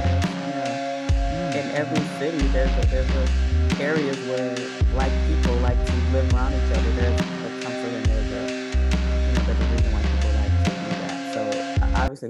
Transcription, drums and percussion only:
0, 0, Header, 1, 2, 480
1, 0, Start_track
1, 0, Tempo, 869565
1, 1563, Time_signature, 4, 2, 24, 8
1, 6667, End_track
2, 0, Start_track
2, 0, Title_t, "Drums"
2, 24, Note_on_c, 9, 38, 37
2, 80, Note_off_c, 9, 38, 0
2, 121, Note_on_c, 9, 51, 88
2, 131, Note_on_c, 9, 38, 114
2, 176, Note_off_c, 9, 51, 0
2, 186, Note_off_c, 9, 38, 0
2, 362, Note_on_c, 9, 51, 72
2, 417, Note_off_c, 9, 51, 0
2, 601, Note_on_c, 9, 36, 108
2, 602, Note_on_c, 9, 51, 84
2, 656, Note_off_c, 9, 36, 0
2, 657, Note_off_c, 9, 51, 0
2, 839, Note_on_c, 9, 51, 67
2, 894, Note_off_c, 9, 51, 0
2, 972, Note_on_c, 9, 51, 39
2, 1027, Note_off_c, 9, 51, 0
2, 1079, Note_on_c, 9, 51, 86
2, 1089, Note_on_c, 9, 38, 110
2, 1135, Note_off_c, 9, 51, 0
2, 1144, Note_off_c, 9, 38, 0
2, 1321, Note_on_c, 9, 51, 70
2, 1331, Note_on_c, 9, 38, 44
2, 1376, Note_off_c, 9, 51, 0
2, 1386, Note_off_c, 9, 38, 0
2, 1465, Note_on_c, 9, 38, 36
2, 1520, Note_off_c, 9, 38, 0
2, 1560, Note_on_c, 9, 36, 114
2, 1560, Note_on_c, 9, 51, 83
2, 1615, Note_off_c, 9, 36, 0
2, 1615, Note_off_c, 9, 51, 0
2, 1705, Note_on_c, 9, 38, 44
2, 1760, Note_off_c, 9, 38, 0
2, 1803, Note_on_c, 9, 51, 65
2, 1858, Note_off_c, 9, 51, 0
2, 2042, Note_on_c, 9, 51, 86
2, 2052, Note_on_c, 9, 38, 123
2, 2097, Note_off_c, 9, 51, 0
2, 2107, Note_off_c, 9, 38, 0
2, 2187, Note_on_c, 9, 38, 54
2, 2242, Note_off_c, 9, 38, 0
2, 2280, Note_on_c, 9, 51, 69
2, 2336, Note_off_c, 9, 51, 0
2, 2414, Note_on_c, 9, 51, 45
2, 2470, Note_off_c, 9, 51, 0
2, 2520, Note_on_c, 9, 51, 91
2, 2576, Note_off_c, 9, 51, 0
2, 2654, Note_on_c, 9, 36, 92
2, 2709, Note_off_c, 9, 36, 0
2, 2760, Note_on_c, 9, 51, 68
2, 2770, Note_on_c, 9, 38, 52
2, 2815, Note_off_c, 9, 51, 0
2, 2825, Note_off_c, 9, 38, 0
2, 2999, Note_on_c, 9, 51, 86
2, 3009, Note_on_c, 9, 38, 117
2, 3054, Note_off_c, 9, 51, 0
2, 3064, Note_off_c, 9, 38, 0
2, 3134, Note_on_c, 9, 36, 98
2, 3189, Note_off_c, 9, 36, 0
2, 3240, Note_on_c, 9, 51, 69
2, 3250, Note_on_c, 9, 38, 50
2, 3295, Note_off_c, 9, 51, 0
2, 3305, Note_off_c, 9, 38, 0
2, 3479, Note_on_c, 9, 51, 89
2, 3480, Note_on_c, 9, 36, 112
2, 3535, Note_off_c, 9, 51, 0
2, 3536, Note_off_c, 9, 36, 0
2, 3723, Note_on_c, 9, 51, 69
2, 3733, Note_on_c, 9, 38, 38
2, 3778, Note_off_c, 9, 51, 0
2, 3788, Note_off_c, 9, 38, 0
2, 3864, Note_on_c, 9, 38, 35
2, 3919, Note_off_c, 9, 38, 0
2, 3963, Note_on_c, 9, 51, 86
2, 3973, Note_on_c, 9, 38, 120
2, 4018, Note_off_c, 9, 51, 0
2, 4028, Note_off_c, 9, 38, 0
2, 4203, Note_on_c, 9, 51, 70
2, 4258, Note_off_c, 9, 51, 0
2, 4442, Note_on_c, 9, 36, 113
2, 4442, Note_on_c, 9, 51, 88
2, 4497, Note_off_c, 9, 36, 0
2, 4498, Note_off_c, 9, 51, 0
2, 4682, Note_on_c, 9, 51, 66
2, 4738, Note_off_c, 9, 51, 0
2, 4816, Note_on_c, 9, 51, 43
2, 4871, Note_off_c, 9, 51, 0
2, 4921, Note_on_c, 9, 51, 94
2, 4931, Note_on_c, 9, 38, 121
2, 4976, Note_off_c, 9, 51, 0
2, 4986, Note_off_c, 9, 38, 0
2, 5162, Note_on_c, 9, 51, 71
2, 5172, Note_on_c, 9, 38, 101
2, 5217, Note_off_c, 9, 51, 0
2, 5227, Note_off_c, 9, 38, 0
2, 5305, Note_on_c, 9, 38, 50
2, 5361, Note_off_c, 9, 38, 0
2, 5399, Note_on_c, 9, 51, 85
2, 5401, Note_on_c, 9, 36, 110
2, 5454, Note_off_c, 9, 51, 0
2, 5456, Note_off_c, 9, 36, 0
2, 5542, Note_on_c, 9, 38, 44
2, 5597, Note_off_c, 9, 38, 0
2, 5639, Note_on_c, 9, 51, 69
2, 5694, Note_off_c, 9, 51, 0
2, 5879, Note_on_c, 9, 51, 94
2, 5889, Note_on_c, 9, 38, 112
2, 5934, Note_off_c, 9, 51, 0
2, 5944, Note_off_c, 9, 38, 0
2, 6022, Note_on_c, 9, 38, 52
2, 6078, Note_off_c, 9, 38, 0
2, 6121, Note_on_c, 9, 51, 70
2, 6177, Note_off_c, 9, 51, 0
2, 6254, Note_on_c, 9, 51, 48
2, 6309, Note_off_c, 9, 51, 0
2, 6360, Note_on_c, 9, 51, 89
2, 6415, Note_off_c, 9, 51, 0
2, 6494, Note_on_c, 9, 36, 97
2, 6549, Note_off_c, 9, 36, 0
2, 6599, Note_on_c, 9, 51, 65
2, 6609, Note_on_c, 9, 38, 51
2, 6654, Note_off_c, 9, 51, 0
2, 6664, Note_off_c, 9, 38, 0
2, 6667, End_track
0, 0, End_of_file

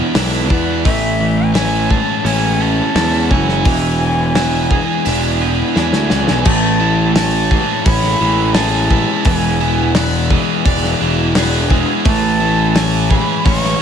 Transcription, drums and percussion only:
0, 0, Header, 1, 2, 480
1, 0, Start_track
1, 0, Key_signature, 3, "major"
1, 0, Tempo, 700117
1, 583, Time_signature, 4, 2, 24, 8
1, 9474, End_track
2, 0, Start_track
2, 0, Title_t, "Drums"
2, 103, Note_on_c, 9, 38, 122
2, 103, Note_on_c, 9, 46, 63
2, 171, Note_off_c, 9, 46, 0
2, 172, Note_off_c, 9, 38, 0
2, 345, Note_on_c, 9, 36, 87
2, 413, Note_off_c, 9, 36, 0
2, 585, Note_on_c, 9, 36, 110
2, 585, Note_on_c, 9, 46, 60
2, 654, Note_off_c, 9, 36, 0
2, 654, Note_off_c, 9, 46, 0
2, 1063, Note_on_c, 9, 46, 50
2, 1064, Note_on_c, 9, 38, 110
2, 1132, Note_off_c, 9, 38, 0
2, 1132, Note_off_c, 9, 46, 0
2, 1306, Note_on_c, 9, 36, 82
2, 1374, Note_off_c, 9, 36, 0
2, 1550, Note_on_c, 9, 46, 63
2, 1618, Note_off_c, 9, 46, 0
2, 2027, Note_on_c, 9, 46, 53
2, 2028, Note_on_c, 9, 38, 127
2, 2096, Note_off_c, 9, 38, 0
2, 2096, Note_off_c, 9, 46, 0
2, 2268, Note_on_c, 9, 36, 80
2, 2336, Note_off_c, 9, 36, 0
2, 2391, Note_on_c, 9, 38, 34
2, 2459, Note_off_c, 9, 38, 0
2, 2504, Note_on_c, 9, 46, 59
2, 2506, Note_on_c, 9, 36, 117
2, 2573, Note_off_c, 9, 46, 0
2, 2574, Note_off_c, 9, 36, 0
2, 2985, Note_on_c, 9, 38, 109
2, 2985, Note_on_c, 9, 46, 53
2, 3053, Note_off_c, 9, 46, 0
2, 3054, Note_off_c, 9, 38, 0
2, 3227, Note_on_c, 9, 36, 86
2, 3295, Note_off_c, 9, 36, 0
2, 3466, Note_on_c, 9, 46, 59
2, 3534, Note_off_c, 9, 46, 0
2, 3948, Note_on_c, 9, 38, 67
2, 4017, Note_off_c, 9, 38, 0
2, 4064, Note_on_c, 9, 38, 59
2, 4132, Note_off_c, 9, 38, 0
2, 4183, Note_on_c, 9, 38, 91
2, 4252, Note_off_c, 9, 38, 0
2, 4303, Note_on_c, 9, 38, 89
2, 4372, Note_off_c, 9, 38, 0
2, 4423, Note_on_c, 9, 49, 125
2, 4428, Note_on_c, 9, 36, 113
2, 4492, Note_off_c, 9, 49, 0
2, 4496, Note_off_c, 9, 36, 0
2, 4906, Note_on_c, 9, 38, 107
2, 4906, Note_on_c, 9, 46, 63
2, 4974, Note_off_c, 9, 46, 0
2, 4975, Note_off_c, 9, 38, 0
2, 5149, Note_on_c, 9, 36, 84
2, 5217, Note_off_c, 9, 36, 0
2, 5386, Note_on_c, 9, 46, 63
2, 5388, Note_on_c, 9, 36, 123
2, 5455, Note_off_c, 9, 46, 0
2, 5457, Note_off_c, 9, 36, 0
2, 5504, Note_on_c, 9, 38, 33
2, 5572, Note_off_c, 9, 38, 0
2, 5858, Note_on_c, 9, 46, 64
2, 5859, Note_on_c, 9, 38, 114
2, 5927, Note_off_c, 9, 46, 0
2, 5928, Note_off_c, 9, 38, 0
2, 6105, Note_on_c, 9, 36, 77
2, 6174, Note_off_c, 9, 36, 0
2, 6340, Note_on_c, 9, 46, 68
2, 6345, Note_on_c, 9, 36, 114
2, 6408, Note_off_c, 9, 46, 0
2, 6414, Note_off_c, 9, 36, 0
2, 6820, Note_on_c, 9, 38, 116
2, 6820, Note_on_c, 9, 46, 61
2, 6888, Note_off_c, 9, 46, 0
2, 6889, Note_off_c, 9, 38, 0
2, 7065, Note_on_c, 9, 36, 80
2, 7134, Note_off_c, 9, 36, 0
2, 7305, Note_on_c, 9, 36, 121
2, 7305, Note_on_c, 9, 46, 78
2, 7374, Note_off_c, 9, 36, 0
2, 7374, Note_off_c, 9, 46, 0
2, 7429, Note_on_c, 9, 38, 36
2, 7497, Note_off_c, 9, 38, 0
2, 7783, Note_on_c, 9, 38, 120
2, 7783, Note_on_c, 9, 46, 68
2, 7851, Note_off_c, 9, 46, 0
2, 7852, Note_off_c, 9, 38, 0
2, 8024, Note_on_c, 9, 36, 83
2, 8093, Note_off_c, 9, 36, 0
2, 8262, Note_on_c, 9, 46, 66
2, 8265, Note_on_c, 9, 36, 121
2, 8331, Note_off_c, 9, 46, 0
2, 8334, Note_off_c, 9, 36, 0
2, 8745, Note_on_c, 9, 46, 62
2, 8746, Note_on_c, 9, 38, 120
2, 8814, Note_off_c, 9, 38, 0
2, 8814, Note_off_c, 9, 46, 0
2, 8985, Note_on_c, 9, 36, 86
2, 9054, Note_off_c, 9, 36, 0
2, 9224, Note_on_c, 9, 46, 70
2, 9226, Note_on_c, 9, 36, 118
2, 9292, Note_off_c, 9, 46, 0
2, 9294, Note_off_c, 9, 36, 0
2, 9348, Note_on_c, 9, 38, 37
2, 9417, Note_off_c, 9, 38, 0
2, 9474, End_track
0, 0, End_of_file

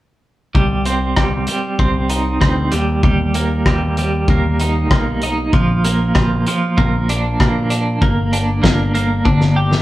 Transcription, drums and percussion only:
0, 0, Header, 1, 2, 480
1, 0, Start_track
1, 0, Tempo, 621118
1, 428, Time_signature, 4, 2, 24, 8
1, 7587, End_track
2, 0, Start_track
2, 0, Title_t, "Drums"
2, 425, Note_on_c, 9, 36, 86
2, 502, Note_off_c, 9, 36, 0
2, 660, Note_on_c, 9, 42, 68
2, 737, Note_off_c, 9, 42, 0
2, 900, Note_on_c, 9, 37, 91
2, 903, Note_on_c, 9, 36, 83
2, 977, Note_off_c, 9, 37, 0
2, 980, Note_off_c, 9, 36, 0
2, 1136, Note_on_c, 9, 42, 63
2, 1213, Note_off_c, 9, 42, 0
2, 1383, Note_on_c, 9, 36, 87
2, 1461, Note_off_c, 9, 36, 0
2, 1619, Note_on_c, 9, 42, 71
2, 1696, Note_off_c, 9, 42, 0
2, 1866, Note_on_c, 9, 36, 83
2, 1867, Note_on_c, 9, 37, 84
2, 1943, Note_off_c, 9, 36, 0
2, 1944, Note_off_c, 9, 37, 0
2, 2099, Note_on_c, 9, 42, 69
2, 2177, Note_off_c, 9, 42, 0
2, 2344, Note_on_c, 9, 36, 94
2, 2421, Note_off_c, 9, 36, 0
2, 2584, Note_on_c, 9, 42, 69
2, 2661, Note_off_c, 9, 42, 0
2, 2827, Note_on_c, 9, 36, 87
2, 2827, Note_on_c, 9, 37, 89
2, 2904, Note_off_c, 9, 36, 0
2, 2904, Note_off_c, 9, 37, 0
2, 3070, Note_on_c, 9, 42, 58
2, 3147, Note_off_c, 9, 42, 0
2, 3308, Note_on_c, 9, 36, 85
2, 3386, Note_off_c, 9, 36, 0
2, 3551, Note_on_c, 9, 42, 63
2, 3629, Note_off_c, 9, 42, 0
2, 3792, Note_on_c, 9, 36, 89
2, 3793, Note_on_c, 9, 37, 89
2, 3870, Note_off_c, 9, 36, 0
2, 3871, Note_off_c, 9, 37, 0
2, 4031, Note_on_c, 9, 42, 61
2, 4108, Note_off_c, 9, 42, 0
2, 4274, Note_on_c, 9, 36, 94
2, 4351, Note_off_c, 9, 36, 0
2, 4517, Note_on_c, 9, 42, 73
2, 4594, Note_off_c, 9, 42, 0
2, 4752, Note_on_c, 9, 37, 91
2, 4755, Note_on_c, 9, 36, 94
2, 4829, Note_off_c, 9, 37, 0
2, 4833, Note_off_c, 9, 36, 0
2, 4996, Note_on_c, 9, 42, 66
2, 5074, Note_off_c, 9, 42, 0
2, 5237, Note_on_c, 9, 36, 85
2, 5315, Note_off_c, 9, 36, 0
2, 5481, Note_on_c, 9, 42, 69
2, 5558, Note_off_c, 9, 42, 0
2, 5719, Note_on_c, 9, 36, 85
2, 5721, Note_on_c, 9, 37, 88
2, 5796, Note_off_c, 9, 36, 0
2, 5798, Note_off_c, 9, 37, 0
2, 5953, Note_on_c, 9, 42, 70
2, 6030, Note_off_c, 9, 42, 0
2, 6196, Note_on_c, 9, 36, 90
2, 6274, Note_off_c, 9, 36, 0
2, 6437, Note_on_c, 9, 42, 73
2, 6514, Note_off_c, 9, 42, 0
2, 6674, Note_on_c, 9, 36, 84
2, 6677, Note_on_c, 9, 38, 94
2, 6751, Note_off_c, 9, 36, 0
2, 6754, Note_off_c, 9, 38, 0
2, 6917, Note_on_c, 9, 42, 63
2, 6994, Note_off_c, 9, 42, 0
2, 7150, Note_on_c, 9, 48, 45
2, 7151, Note_on_c, 9, 36, 88
2, 7227, Note_off_c, 9, 48, 0
2, 7229, Note_off_c, 9, 36, 0
2, 7270, Note_on_c, 9, 38, 39
2, 7348, Note_off_c, 9, 38, 0
2, 7508, Note_on_c, 9, 38, 48
2, 7585, Note_off_c, 9, 38, 0
2, 7587, End_track
0, 0, End_of_file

